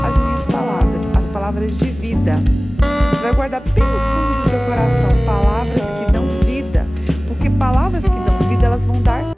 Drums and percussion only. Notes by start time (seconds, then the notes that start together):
0.16 kick
0.36 snare, ride
0.49 snare, hi-hat pedal, ride
0.81 kick
1.03 ride
1.14 kick, ride
1.69 ride
1.79 snare, hi-hat pedal, ride
2.33 snare, ride
2.46 kick, ride
2.79 kick
3.00 kick, snare, ride
3.13 snare, hi-hat pedal, ride
3.33 kick
3.67 snare, ride
3.78 kick, ride
4.33 ride
4.44 snare, hi-hat pedal, ride
4.97 snare, ride
5.10 kick, ride
5.43 kick
5.64 snare, ride
5.76 snare, hi-hat pedal, ride
6.09 kick
6.30 snare, ride
6.42 kick, ride
6.75 kick
6.96 ride
7.07 snare, hi-hat pedal, ride
7.61 ride
7.73 kick, ride
8.07 kick
8.27 kick, snare, ride
8.41 snare, hi-hat pedal, ride
8.60 kick
8.94 snare, ride
9.05 kick, ride